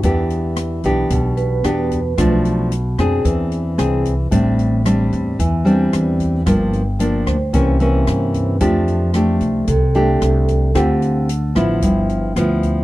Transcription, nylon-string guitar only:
\new Staff \with { instrumentName = "Nylon-string guitar" } { \time 4/4 \key e \phrygian \tempo 4 = 112 << { <b d' g'>4. <b d' g'>4. <b d' g'>8 r8 | <f a d'>4 r8 <c' d' aes'>4. <bis d' gis'>8 r8 | <g c' d'>4 <g c' d'>4 r8 <g c' d'>4. | <f bes d'>8 r8 <f bes d'>8 r8 <e bes des'>8 <e bes des'>4. |
<a d' g'>4 <a d' g'>4 r8 <a d' g'>4. | <c' f' g'>4 r8 <f b e'>4. <f b e'>4 | } \\ { e2 b,2 | b,2 e2 | a,2 e2 | g,2 c2 |
f2 c2 | d2 g,2 | } >> }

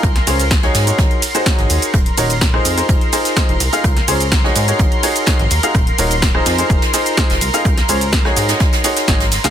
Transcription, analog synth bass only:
\new Staff \with { instrumentName = "Analog synth bass" } { \clef bass \time 4/4 \key aes \mixolydian \tempo 4 = 126 des,16 r16 des,4 aes,16 r16 aes,,16 r4 aes,,16 ees,16 r16 | ees,,16 r16 ees,,4 f,16 r16 f,,16 r4 f,,16 c,16 r16 | des,16 r16 des,4 aes,16 r16 aes,,16 r4 aes,,16 ees,16 r16 | ees,,16 r16 ees,,4 f,16 r16 f,,16 r4 f,,16 c,16 r16 |
des,16 r16 des,4 aes,16 r4 r16 aes,,8. des,16 | }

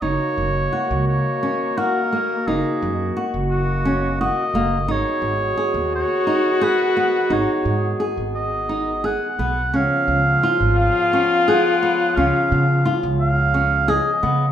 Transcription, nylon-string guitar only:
\new Staff \with { instrumentName = "Nylon-string guitar" } { \time 7/8 \key fis \major \tempo 4 = 87 dis'4 fis'4 cis'8 fis'8 ais8 | dis'4 fis'4 cis'8 fis'8 ais8 | dis'4 gis'4 dis'8 gis'8 b8 | dis'4 gis'4 dis'8 gis'8 b8 |
cis'4 eis'4 cis'8 gis'8 b8 | cis'4 eis'4 cis'8 gis'8 b8 | }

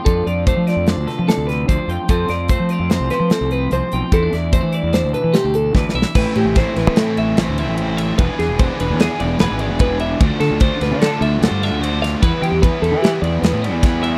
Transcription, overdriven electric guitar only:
\new Staff \with { instrumentName = "Overdriven electric guitar" } { \time 5/4 \key a \minor \tempo 4 = 148 r1 r4 | r1 r4 | r1 r4 | <a, e a c' e'>4 <e a c' e'>8 <a c' e'>8 <a, e a c' e'>4 <e a c' e'>8 <a c' e'>8 <a, e a c' e'>4 |
<e b d' gis'>4 <e b d' gis'>8 <b d' gis'>8 <e b d' gis'>4 <e b d' gis'>8 <b d' gis'>8 <e b d' gis'>4 | <d a d' f'>4 <d a d' f'>8 <a d' f'>8 <d a d' f'>4 <d a d' f'>8 <a d' f'>8 <d a d' f'>4 | <e g b e'>4 <e g b e'>8 <g b e'>8 <e g b e'>4 <e g b e'>8 <g b e'>8 <e g b e'>4 | }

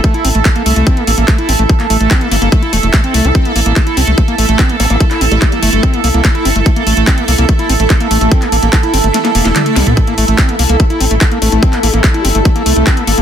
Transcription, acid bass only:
\new Staff \with { instrumentName = "Acid bass" } { \time 4/4 \key a \phrygian \tempo 4 = 145 a16 e'16 c'16 a16 a16 bes16 a16 a16 c'16 bes16 bes16 bes16 a16 e'16 c'16 a16 | a16 bes16 a16 a16 c'16 bes16 bes16 bes16 a16 e'16 a16 a16 a16 c'16 a16 e'16 | c'16 bes16 bes16 bes16 a16 e'16 c'16 a16 a16 bes16 a16 a16 c'16 bes16 bes16 bes16 | a16 e'16 c'16 a16 a16 bes16 a16 a16 c'16 bes16 bes16 bes16 a16 e'16 c'16 a16 |
a16 bes16 a16 a16 c'16 bes16 bes16 bes16 a16 e'16 c'16 a16 a16 bes16 a16 a16 | c'16 bes16 bes16 bes16 a16 e'16 c'16 a16 a16 bes16 bes16 a16 g16 a16 g16 c'16 | a16 bes16 a16 a16 c'16 bes16 bes16 bes16 a16 e'16 c'16 a16 a16 bes16 a16 a16 | c'16 bes16 bes16 bes16 a16 e'16 c'16 a16 a16 bes16 a16 a16 c'16 bes16 bes16 bes16 | }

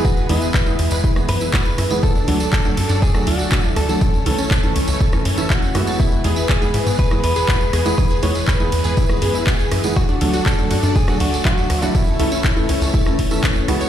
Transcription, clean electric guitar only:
\new Staff \with { instrumentName = "Clean electric guitar" } { \time 4/4 \key e \mixolydian \tempo 4 = 121 fis'8 e'2 b'4. | a'4 a'4 gis'8 fis'4 a'8~ | a'4. r4. fis'4 | e'4 gis'4 b'8 b'4. |
b'8 cis''8 b'2 r4 | fis'4 a'4 gis'8 fis'8 fis'4 | e'2. r4 | }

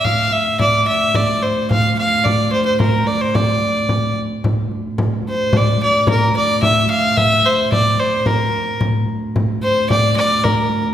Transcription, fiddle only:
\new Staff \with { instrumentName = "Fiddle" } { \time 2/4 \key d \minor \tempo 4 = 110 f''8 e''8 d''8 e''8 | d''8 c''8 f''8 f''8 | d''8 c''16 c''16 bes'8 d''16 c''16 | d''4. r8 |
r4. c''8 | d''8 d''8 bes'8 d''8 | e''8 f''8 e''8 c''8 | d''8 c''8 bes'4 |
r4. c''8 | d''8 d''8 bes'8. r16 | }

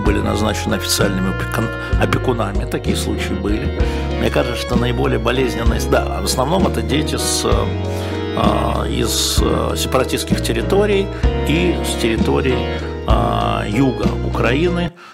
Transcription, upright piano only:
\new Staff \with { instrumentName = "Upright piano" } { \time 12/8 \key des \mixolydian \tempo 4. = 64 <ees' f' bes' des''>8 <ees' f' bes' des''>8 <ees' f' bes' des''>8 <ees' f' bes' des''>8 <ees' f' bes' ces''>8 <ees' f' bes' des''>8 <f' ges' bes' c''>8 <f' ges' bes' c''>8 <f' ges' bes' ees''>8 <f' ges' bes' c''>8 <f' ges' bes' c''>8 <f' ges' bes' ees''>8 | <ees' f' bes' ces''>8 <ees' f' bes' des''>8 <ees' f' bes' ces''>8 <ees' f' bes' ces''>8 <ees' f' bes' des''>8 <ees' f' bes' ces''>8 <ees' f' bes' ces''>8 <ees' f' bes' des''>8 <ees' f' bes' ces''>8 <ees' f' bes' des''>8 <ees' f' bes' ces''>8 <ees' f' bes' ces''>8 | <ees' fes' aes' bes'>8 <ees' fes' aes' des''>8 <ees' fes' aes' bes'>8 <ees' fes' aes' bes'>8 <ees' fes' aes' bes'>8 <ees' fes' aes' bes'>8 <ees' fes' aes' bes'>8 <ees' fes' aes' bes'>8 <ees' fes' aes' bes'>8 <ees' fes' aes' des''>8 <ees' fes' aes' des''>8 <ees' fes' aes' bes'>8 | <ces' ees' f' bes'>8 <ces' ees' f' bes'>8 <ces' ees' f' bes'>8 <ces' ees' f' bes'>8 <ces' ees' f' bes'>8 <ces' ees' f' aes'>8 <ces' ees' f' bes'>8 <ces' ees' f' bes'>8 <ces' ees' f' bes'>8 <ces' ees' f' bes'>8 <ces' ees' f' bes'>8 <ces' ees' f' ces''>8 | }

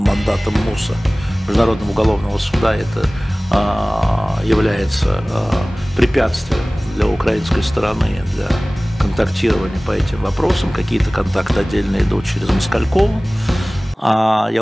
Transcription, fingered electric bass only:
\new Staff \with { instrumentName = "Fingered electric bass" } { \clef bass \time 4/4 \key fis \dorian \tempo 4 = 121 fis,,8 fis,,8 fis,,8 a,,8 fis,,8 fis,8 dis,8 e,,8 | fis,,8 fis,,8 fis,,8 a,,8 fis,,8 fis,8 dis,8 gis,,8 | a,,8 a,,8 a,,8 cis,8 a,,8 a,8 fis,8 fis,,8 | e,,8 e,,8 e,,8 gis,,8 e,,8 e,8 cis,8 e,,8 |
fis,,8 fis,,8 fis,,8 a,,8 fis,,8 fis,8 dis,8 e,,8 | fis,,8 fis,,8 fis,,8 a,,8 fis,,8 fis,8 dis,8 gis,,8 | a,,8 a,,8 a,,8 cis,8 a,,8 a,8 fis,8 fis,,8 | }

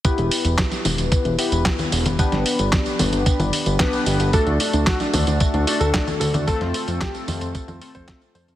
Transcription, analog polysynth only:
\new Staff \with { instrumentName = "Analog polysynth" } { \time 4/4 \key e \minor \tempo 4 = 112 <b e' g' b'>2~ <b e' g' b'>8 <b e' g' b'>4. | <b d' g' b'>2. <b d' g' b'>4 | <a d' fis' a'>2~ <a d' fis' a'>8 <a d' fis' a'>4. | <a c' f' a'>2~ <a c' f' a'>8 <a c' f' a'>4. | }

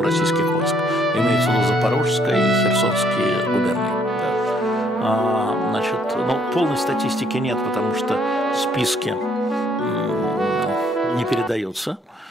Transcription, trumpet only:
\new Staff \with { instrumentName = "Trumpet" } { \time 4/4 \key a \mixolydian \tempo 4 = 104 b'4 d''4 e''8 fis''4 r8 | e''4 d''4 b'8 a8 b4 | a8 b4 cis'8 a8 b4 cis'8~ | cis'8 r8 b4 cis'4. r8 |
b8 cis'8 d'8 e'8 fis'8 e'8 e'8 fis'8 | }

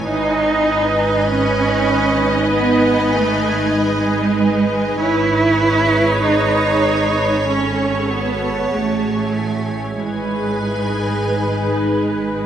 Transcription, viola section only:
\new Staff \with { instrumentName = "Viola section" } { \time 4/4 \key gis \phrygian \tempo 4 = 96 << { dis''1~ | dis''1 | cis''1~ | cis''2.~ cis''8 r8 |
b'1 | } \\ { b'1~ | b'1 | b'1 | a'2 gis'4. r8 |
gis'1 | } >> }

